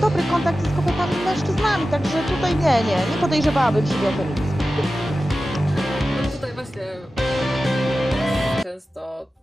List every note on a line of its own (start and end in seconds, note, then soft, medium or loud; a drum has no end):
0.00 0.17 G1 medium
0.00 0.14 G2 medium
0.00 0.14 D3 medium
0.00 6.21 G3 medium
0.00 6.21 D4 medium
0.00 6.21 A4 medium
0.18 0.40 C2 loud
0.18 0.41 C3 medium
0.18 0.41 G3 loud
0.18 0.42 C4 medium
0.18 snare medium
0.18 open hi-hat medium
0.42 0.64 G1 medium
0.42 0.60 G2 medium
0.42 0.61 D3 medium
0.65 0.86 G1 medium
0.65 0.84 G2 medium
0.65 0.84 D3 medium
0.65 kick medium
0.65 open hi-hat medium
0.88 1.10 G1 loud
0.88 1.11 G2 medium
0.88 1.11 D3 loud
0.88 1.11 G3 loud
0.88 kick loud
1.12 1.34 A#1 medium
1.12 1.34 A#2 medium
1.12 1.34 F3 loud
1.12 1.34 A#3 medium
1.12 snare loud
1.12 open hi-hat medium
1.35 1.57 G1 medium
1.35 1.53 G2 medium
1.35 1.54 D3 medium
1.58 1.80 C#2 loud
1.58 1.81 C#3 loud
1.58 1.81 G#3 loud
1.58 1.81 C#4 loud
1.58 kick loud
1.58 open hi-hat medium
1.82 2.04 G1 medium
1.82 2.00 G2 medium
1.82 2.01 D3 medium
2.05 2.27 C2 loud
2.05 2.27 C3 medium
2.05 2.27 G3 loud
2.05 2.28 C4 loud
2.05 snare loud
2.05 open hi-hat medium
2.27 2.50 C#2 loud
2.27 2.50 C#3 loud
2.27 2.51 G#3 loud
2.27 2.51 C#4 loud
2.27 kick medium
2.51 2.73 G1 medium
2.51 2.70 G2 medium
2.51 2.70 D3 medium
2.51 kick medium
2.51 open hi-hat medium
2.74 2.96 G1 loud
2.74 2.97 G2 medium
2.74 2.96 D3 medium
2.74 2.97 G3 medium
2.97 3.19 A#1 medium
2.97 3.20 A#2 medium
2.97 3.20 F3 loud
2.97 3.20 A#3 loud
2.97 snare loud
2.97 open hi-hat medium
3.21 3.43 G1 medium
3.21 3.40 G2 medium
3.21 3.40 D3 medium
3.33 snare soft
3.43 3.66 G1 loud
3.43 3.65 G2 loud
3.43 3.66 D3 loud
3.43 3.67 G3 loud
3.43 kick loud
3.43 open hi-hat medium
3.67 3.89 G1 medium
3.67 3.86 G2 medium
3.67 3.86 D3 medium
3.90 4.12 C2 loud
3.90 4.13 C3 loud
3.90 4.14 G3 loud
3.90 4.14 C4 loud
3.90 snare loud
3.90 open hi-hat soft
4.14 4.36 G1 loud
4.14 4.33 G2 medium
4.14 4.33 D3 medium
4.36 4.59 G1 medium
4.36 4.56 G2 medium
4.36 4.56 D3 medium
4.36 kick medium
4.36 open hi-hat medium
4.59 4.82 G1 medium
4.59 4.83 G2 medium
4.59 4.83 D3 medium
4.59 4.83 G3 loud
4.59 kick medium
4.83 5.06 A#1 loud
4.83 5.06 A#2 loud
4.83 5.07 F3 loud
4.83 5.07 A#3 loud
4.83 snare loud
4.83 open hi-hat medium
5.07 5.29 G1 medium
5.07 5.26 G2 medium
5.07 5.26 D3 medium
5.19 snare soft
5.30 5.52 C#2 loud
5.30 5.53 C#3 medium
5.30 5.53 G#3 loud
5.30 5.53 C#4 loud
5.30 kick loud
5.30 open hi-hat medium
5.54 5.76 G1 medium
5.54 5.73 G2 medium
5.54 5.73 D3 medium
5.66 snare soft
5.77 5.99 C2 medium
5.77 5.99 C3 medium
5.77 6.00 G3 loud
5.77 6.00 C4 loud
5.77 snare loud
5.77 open hi-hat medium
6.00 6.22 C#2 loud
6.00 6.23 C#3 loud
6.00 6.23 G#3 loud
6.00 6.23 C#4 loud
6.00 kick loud
6.24 kick loud
6.24 crash loud
7.18 7.39 C2 loud
7.18 7.39 C3 loud
7.18 7.41 G3 loud
7.18 8.63 C4 medium
7.18 7.40 C4 medium
7.18 7.41 E4 loud
7.18 8.63 G4 medium
7.18 7.40 G4 medium
7.18 7.42 C5 medium
7.18 8.63 D5 medium
7.18 kick loud
7.18 crash loud
7.30 snare soft
7.41 7.62 C2 loud
7.41 7.63 C3 medium
7.41 7.64 G3 medium
7.41 7.63 C4 medium
7.41 7.64 E4 medium
7.41 7.63 A#4 medium
7.41 7.65 D5 medium
7.64 7.85 C2 medium
7.64 7.86 C3 medium
7.64 7.87 G3 loud
7.64 7.87 C4 loud
7.64 7.87 E4 loud
7.64 8.09 G4 medium
7.64 8.13 C5 medium
7.64 snare medium
7.64 open hi-hat medium
7.87 8.09 C2 loud
7.87 8.10 C3 medium
7.87 8.10 G3 loud
7.87 8.11 C4 loud
7.87 8.11 E4 loud
8.11 8.32 G2 loud
8.11 8.33 C3 medium
8.11 8.33 G3 medium
8.11 8.34 C4 loud
8.11 8.34 E4 medium
8.11 8.63 C5 medium
8.11 8.63 E5 loud
8.11 kick loud
8.11 open hi-hat medium
8.34 8.55 A#1 loud
8.34 8.56 C3 medium
8.34 8.56 G3 medium
8.34 8.56 C4 medium
8.34 8.57 E4 medium
8.34 kick medium
8.57 8.63 F#1 loud
8.57 8.63 C3 medium
8.57 8.63 G3 medium
8.57 8.63 C4 medium
8.57 8.63 E4 loud
8.57 snare loud
8.57 open hi-hat medium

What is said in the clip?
dobry kontakt z kobietami i mężczyznami, także tutaj nie, nie, nie podejrzewałabym siebie o feminizm. E, no tutaj właśnie e, teraz często